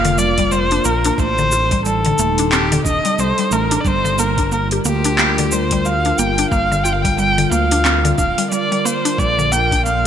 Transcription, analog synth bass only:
Already playing: F1
0.85 A#1
1.18 A1
2.18 D#1
2.85 D#1
3.18 C2
3.51 A1
3.85 G1
4.85 D2
6.18 G1
6.51 G1
7.51 D2
8.18 D1
9.18 A#1

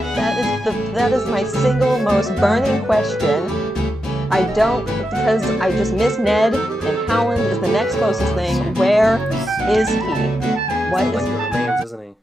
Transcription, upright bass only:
Already playing: D2
0.14 B1
0.42 G#1
0.58 muted upright bass stroke
0.69 A1
0.97 G1
1.25 A1
1.53 C#2
1.81 D2
2.08 E2
2.36 F#2
2.64 G2
2.91 A2
3.20 F#2
3.47 E2
3.63 muted upright bass stroke
3.75 D2
4.03 C#2
4.30 B1
4.58 A1
4.86 G1
5.13 D2
5.42 B1
5.69 C2
5.96 D2
6.12 muted upright bass stroke
6.24 D#2
6.41 muted upright bass stroke
6.52 F2
6.80 F#2
6.96 muted upright bass stroke
7.07 G#2
7.35 A2
7.63 F#2
7.91 E2
8.18 D2
8.46 C#2
8.75 B1
9.02 F#1
9.30 A#1
9.57 B1
9.84 A1
10.12 C#2
10.40 D2
10.68 E2
10.97 F#2
11.24 G#2
11.52 B2
11.79 A2

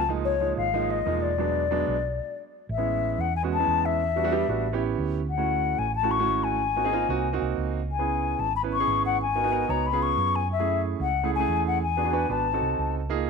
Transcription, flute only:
0.25 C#5
0.57 F5
0.91 D#5
1.22 D5
2.72 E5
3.21 F#5
3.36 G#5
3.54 A5
3.86 E5
5.30 F#5
5.79 G#5
5.96 A5
6.11 C#6
6.44 G#5
7.92 G#5
8.40 A5
8.56 B5
8.73 C#6
9.06 F#5
9.22 G#5
9.70 A#5
9.87 B5
10.02 C#6
10.36 G#5
10.52 E5
11.02 F#5
11.35 G#5
11.68 F#5
11.83 G#5
12.32 A5

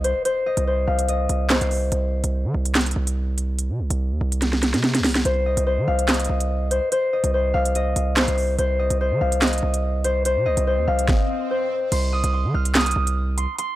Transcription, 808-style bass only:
Already playing: C2
0.57 C2
0.88 C2
1.29 C2
1.61 C2
1.92 C2
2.24 C2
2.45 D#3
2.54 C2
2.96 C2
3.70 C3
3.79 C2
3.90 C2
4.11 D#2
4.21 C2
4.74 C3
5.00 C2
5.25 C2
5.57 C2
5.78 D#3
5.88 C2
6.29 C2
7.24 C2
7.54 C2
7.96 C2
8.28 C2
8.59 C2
8.90 C2
9.11 D#3
9.21 C2
9.63 C2
10.36 C3
10.46 C2
10.57 C2
10.78 D#2
10.88 C2
11.92 C2
12.24 C2
12.45 D#3
12.54 C2
12.96 C2

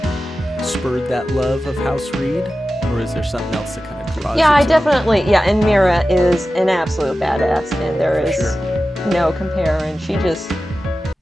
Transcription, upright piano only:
0.02 G#3 B3 D#4 F#4
0.57 G#3 B3 D#4 G4
0.67 G#4
1.77 G#3 B3 D#4 G#4
2.82 B3 C#4 E4 G#4
3.37 B3 C#4 E4 A4
4.56 B3 C#4 E4 B4
5.13 C#5 A5
5.27 B4 G#5
5.48 G#4 E5
5.61 B3 D4 E4 G4
6.16 B3 D4 E4 A4
7.35 B3 D4 E4 F#4
7.70 A#3 D4 E4 G4
8.40 A3 C#4 E4 F#4
8.95 A3 C#4 E4 F#4
10.14 A3 C#4 D#4 G#4
10.22 E4
10.50 D#4 B4
10.85 E4 C#5
11.05 D#4 B4

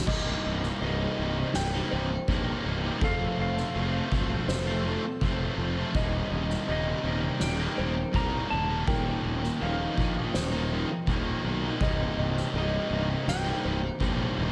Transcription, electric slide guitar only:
0.82 D#5
1.56 G5
3.04 F5
3.42 F5
6.72 D#5
7.43 G5
8.16 A#5
8.50 A5
8.88 G5
9.62 F5
12.58 D#5
13.29 G5

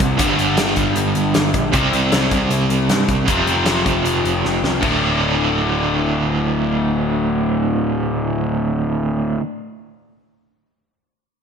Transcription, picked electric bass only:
0.00 C2
0.19 G1
0.38 G1
0.58 G1
0.77 G1
0.97 G1
1.16 G1
1.36 G1
1.55 A#1
1.74 C2
1.93 C2
2.12 C2
2.32 C2
2.50 C2
2.70 C2
2.89 G2
3.09 C2
3.28 F1
3.47 F1
3.68 F1
3.86 F1
4.05 F1
4.25 F1
4.45 F1
4.63 C2
4.83 D1

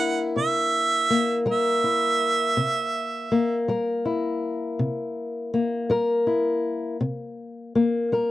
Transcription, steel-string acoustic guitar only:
Already playing: A#3 E4 A#4
0.36 C3
1.10 A#3
1.46 G3 A#4
1.84 E4
2.57 C3
3.32 A#3
3.68 G3 A#4
4.05 E4
4.79 C3
5.54 A#3
5.90 G3 A#4
6.27 E4
7.01 C3
7.75 A#3
8.12 G3 A#4

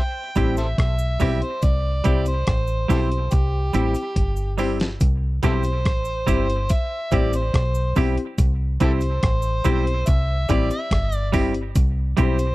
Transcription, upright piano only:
0.36 C4 E4 G4
1.20 C4 E4 G4
2.05 C4 E4 G4
2.89 C4 E4 G4
3.74 C4 E4 G4
4.58 C4 E4 G4
5.43 C4 E4 G4
6.27 C4 E4 G4
7.12 C4 E4 G4
7.96 C4 E4 G4
8.80 C4 E4 G4
9.64 C4 E4 G4
10.49 C4 E4 G4
11.33 C4 E4 G4
12.17 C4 E4 G4

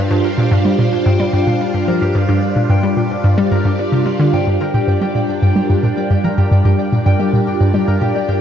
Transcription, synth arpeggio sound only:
0.11 G2
0.38 A#2
0.51 G2
0.65 G3
0.79 A#2
1.06 G2
1.20 G3
1.33 G2
1.47 A#2
1.74 G2
1.88 F3
2.01 G2
2.15 G2
2.29 G2
2.56 A#2
2.70 G2
2.83 G3
2.97 A#2
3.24 G2
3.38 G3
3.51 G2
3.65 G2
3.92 C3
4.06 G3
4.19 D3
4.33 G2
4.47 G2
4.74 A#2
4.88 G2
5.01 G3
5.15 A#2
5.42 G2
5.56 G3
5.69 G2
5.83 A#2
6.10 G2
6.24 F3
6.38 G2
6.51 G2
6.65 G2
6.92 A#2
7.06 G2
7.20 G3
7.33 A#2
7.60 G2
7.74 G3
7.88 G2
8.01 A#2
8.29 G2

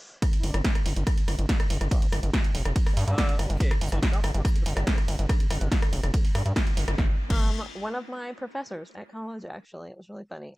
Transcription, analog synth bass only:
0.43 G1
0.54 G1
0.86 G1
0.96 G1
1.28 G1
1.39 G1
1.70 G1
1.81 G1
2.12 G1
2.23 G1
2.55 F1
2.65 F1
2.97 G2
3.07 G2
3.39 G1
3.50 G1
3.81 G1
3.92 G1
4.24 G1
4.34 G1
4.66 G1
4.77 G1
5.08 G1
5.19 G1
5.51 G1
5.61 G1
5.93 F1
6.03 F1
6.35 G2
6.46 G2
6.77 G1
6.88 G1
6.98 G1
7.30 G1

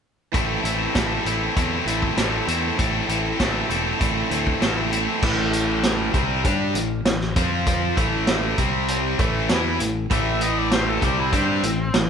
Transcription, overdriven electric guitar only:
0.32 A2 E3 A3 C4 E4 A4
0.63 A2 E3 A3 C4 E4 A4
0.94 A2 E3 A3 C4 E4 A4
1.24 A2 E3 A3 C4 E4 A4
1.55 A2 E3 A3 C4 E4 A4
1.86 A2 E3 A3 C4 E4 A4
2.16 A2 E3 A3 C4 E4 A4
2.46 A2 E3 A3 C4 E4 A4
2.77 A2 E3 A3 C4 E4 A4
3.07 A2 E3 A3 C4 E4 A4
3.39 A2 E3 A3 C4 E4 A4
3.68 A2 E3 A3 C4 E4 A4
3.99 A2 E3 A3 C4 E4 A4
4.30 A2 E3 A3 C4 E4 A4
4.60 A2 E3 A3 C4 E4 A4
4.91 A2 E3 A3 C4 E4 A4
5.22 A2 E3 A3
6.13 C3 G3 C4
6.44 G3 D4 G4
6.75 A2 E3
7.06 A2 E3
7.37 F3 C4 F4
7.97 A2 E3 A3
8.58 C3 G3 C4
9.19 A2 E3 A3
9.50 E3 B3 E4
9.80 A2 E3
10.10 A2 E3 A3
11.02 C3 G3 C4
11.33 G3 D4 G4
11.64 A2 E3
11.94 A2 E3

